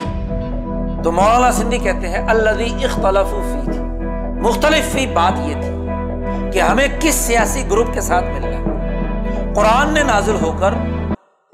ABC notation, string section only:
X:1
M:4/4
L:1/16
Q:"Swing 16ths" 1/4=129
K:Em
V:1 name="String section"
z2 [G,B,EB] z2 [G,B,EB]3 [G,B,EB] z2 [G,B,EB]4 [G,B,EB] | z2 [G,B,EB] z2 [G,B,EB]3 [G,B,EB] z2 [G,B,EB]4 [G,B,EB] | z2 [G,B,EB] z2 [G,B,EB]3 [G,B,EB] z2 [G,B,EB]4 [G,B,EB] | z2 [G,B,EB] z2 [G,B,EB]3 [G,B,EB] z2 [G,B,EB]4 [G,B,EB] |
z2 [G,B,EB] z2 [G,B,EB]3 [G,B,EB] z2 [G,B,EB]4 [G,B,EB] | z2 [G,B,EB] z2 [G,B,EB]3 [G,B,EB] z2 [G,B,EB]4 [G,B,EB] |]